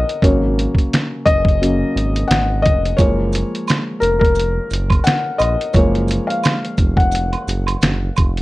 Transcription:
Already playing: A#4 D#5 F#5
0.09 closed hi-hat
0.22 G#1 C#3 F#3 A#3 C#5, kick, closed hi-hat
0.59 closed hi-hat
0.75 kick, closed hi-hat
0.93 finger snap, snare, closed hi-hat
1.26 F#1 D#5, kick, closed hi-hat
1.45 kick, closed hi-hat
1.61 C#3 F#3 A#3, closed hi-hat
1.96 G#1, closed hi-hat
2.16 closed hi-hat
2.28 G#1 F#5, snare, closed hi-hat
2.32 finger snap
2.62 F1 D#5, kick, closed hi-hat
2.85 closed hi-hat
2.97 F#1 F3 G#3 A#3 C#5, kick, closed hi-hat, maracas
3.33 closed hi-hat, maracas
3.55 closed hi-hat
3.68 finger snap, snare, closed hi-hat, high woodblock, maracas
4.00 F1 A#4, closed hi-hat, maracas
4.19 A#4, kick
4.25 closed hi-hat
4.35 maracas
4.39 closed hi-hat
4.71 F#1, closed hi-hat, maracas
4.90 kick, closed hi-hat, high woodblock
5.04 F#5, snare, closed hi-hat, maracas
5.08 finger snap
5.38 A#1 D#5, closed hi-hat, high woodblock, maracas
5.61 closed hi-hat
5.73 F#1 F3 G#3 A#3 C#5, kick, closed hi-hat, maracas
5.95 closed hi-hat
6.08 closed hi-hat, maracas
6.27 F5, closed hi-hat
6.43 finger snap, snare, closed hi-hat, high woodblock, maracas
6.65 closed hi-hat
6.77 F1, kick, closed hi-hat, maracas
6.97 F#5, kick, closed hi-hat
7.11 closed hi-hat, maracas
7.32 closed hi-hat, high woodblock
7.47 F#1, closed hi-hat, maracas
7.67 closed hi-hat, high woodblock
7.82 F#1, finger snap, snare, closed hi-hat, maracas
8.16 F1, kick, closed hi-hat, high woodblock, maracas
8.37 closed hi-hat

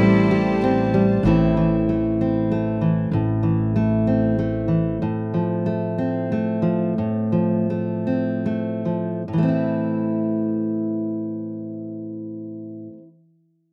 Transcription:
Already playing: A1 A2 E3 C4 E4 G4 A4 C5 A5
0.00 G3
0.31 G4
0.64 C4
0.94 G3
1.23 A1 A2 E3 A3 C4
1.27 E4
1.57 E3
1.89 A3
2.21 C4
2.52 A3
2.81 E3
3.11 A1 A2
3.43 E3
3.76 A3
4.07 C4
4.39 A3
4.68 E3
5.02 A2
5.34 F3
5.66 A3
5.98 C4
6.32 A3
6.62 F3
6.98 A2
7.32 F3
7.70 A3
8.07 C4
8.46 A3
8.85 F3
9.28 A2
9.33 E3
9.38 A3
9.43 C4
9.48 E4

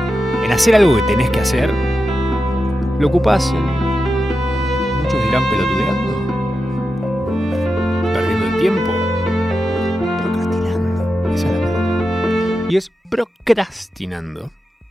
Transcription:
Already playing: C2 B3 E4 F4
0.09 G4 A4
0.34 B3
0.59 B4
0.83 B3 B4
1.08 C5
1.33 B3 A4
1.58 E4 G4
1.83 B3
2.07 E4 G4
2.32 B3
2.57 B4
2.81 B3
3.06 C5
3.31 B3 C4
3.56 E4
3.68 E4
3.81 B3
4.05 G4
4.30 B3 B4
4.55 B4
4.80 B3
5.05 C5
5.29 B3
5.54 E4
5.79 B3
6.04 G4
6.29 B3
6.53 B4
6.78 B3
7.03 C5
7.28 F2 A3 D4
7.52 C5
7.65 F4
7.77 A3
8.02 F4 A4
8.27 A3
8.52 A4
8.77 A3 B4
9.02 C5
9.26 A3 A4
9.51 G4 C5
9.76 A3
10.00 F4
10.25 A3
10.50 A4
10.75 A3
11.00 C5
11.25 A3 D4
11.50 C5
11.62 F4
11.74 A3
11.99 F4 A4
12.24 A3
12.49 A4

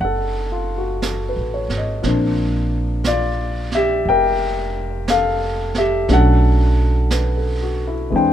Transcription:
Already playing: F#3 A3 C#4 D#4
0.00 F#1 F#5, brush sweep
0.05 A4
0.52 F4
0.78 F#4
1.02 A4, brush sweep, snare, hi-hat pedal
1.29 B4
1.36 A1
1.54 C#5
1.68 G#1, snare
1.78 D#5
2.02 A#1 F3 A#3 C4, brush sweep, snare
2.07 D4
3.04 F4 D5, brush sweep, snare, hi-hat pedal
3.71 E5, snare
3.76 G4
4.05 F1 G5, brush sweep
4.10 A#4
5.08 A4 F5, brush sweep, snare, hi-hat pedal
5.74 G4 E5, snare
6.08 B1 F#3 A3 C#4 D4 A4, brush sweep, snare
6.13 F#5
7.10 B4, brush sweep, snare, hi-hat pedal
7.37 A4
7.63 F#4
7.87 E4
8.10 E2 E3 G#3 C4, brush sweep
8.15 D4 C5 G5

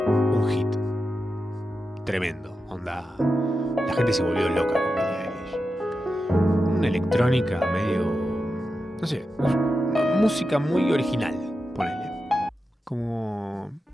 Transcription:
Already playing: C5 D#5
0.06 G#2 G#3 C4 F#4
3.19 C#3 B3 D#4 E4
3.78 C#5
3.97 B4
4.18 D#4
4.36 G#4
4.56 B4
4.75 C#5
4.97 E5
5.27 C#5
5.53 B4
5.80 G#4
6.06 F#4
6.29 F#2 E3 G#3
6.34 A3
7.11 B4
7.62 C#5
7.87 F#3 A3
9.39 C#3 B3
9.45 D#4 C#5
9.50 E4
9.95 D#5
10.72 B3 C#4 D#4
11.80 F#5
12.31 G#5

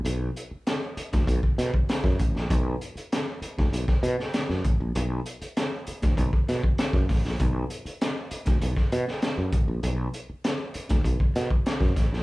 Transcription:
0.05 B1, closed hi-hat
0.36 closed hi-hat
0.51 muted fretless electric bass stroke
0.67 snare, closed hi-hat
0.97 muted fretless electric bass stroke, closed hi-hat
1.13 D2, kick, snare, closed hi-hat
1.27 B1, kick, closed hi-hat
1.43 kick
1.58 B2, snare, closed hi-hat
1.74 kick
1.89 snare, closed hi-hat
2.04 F#2, kick, snare
2.19 A1, kick, closed hi-hat
2.35 A#1, snare
2.50 B1, kick, closed hi-hat
2.81 closed hi-hat
2.95 muted fretless electric bass stroke, closed hi-hat
3.12 snare, closed hi-hat
3.42 muted fretless electric bass stroke, closed hi-hat
3.58 D2, kick, snare
3.73 B1, closed hi-hat
3.88 kick, snare
4.03 B2, closed hi-hat
4.20 snare
4.34 snare, closed hi-hat
4.50 F#2, snare
4.64 A1, kick, closed hi-hat
4.80 A#1
4.95 B1, closed hi-hat
5.26 closed hi-hat
5.42 muted fretless electric bass stroke, closed hi-hat
5.57 snare, closed hi-hat
5.87 muted fretless electric bass stroke, closed hi-hat
6.02 D2, kick, snare, closed hi-hat
6.17 B1, kick, closed hi-hat
6.33 kick
6.48 B2, snare, closed hi-hat
6.64 kick
6.78 snare, closed hi-hat
6.93 F#2, kick, snare
7.09 A1, kick, snare, open hi-hat
7.25 A#1, snare
7.40 B1, kick, closed hi-hat
7.70 closed hi-hat
7.85 muted fretless electric bass stroke, closed hi-hat
8.01 snare, closed hi-hat
8.31 muted fretless electric bass stroke, closed hi-hat
8.46 D2, kick, snare, closed hi-hat
8.61 B1, closed hi-hat
8.77 kick, snare
8.92 B2, closed hi-hat
9.08 snare
9.22 snare, closed hi-hat
9.38 F#2
9.52 A1, kick, closed hi-hat
9.68 A#1
9.83 B1, closed hi-hat
10.14 closed hi-hat
10.30 muted fretless electric bass stroke
10.44 snare, closed hi-hat
10.74 muted fretless electric bass stroke, closed hi-hat
10.89 D2, kick, snare, closed hi-hat
11.04 B1, kick, closed hi-hat
11.20 kick
11.36 B2, snare, closed hi-hat
11.51 kick
11.66 snare, closed hi-hat
11.81 F#2, kick, snare
11.96 A1, kick, snare, closed hi-hat
12.13 A#1, snare

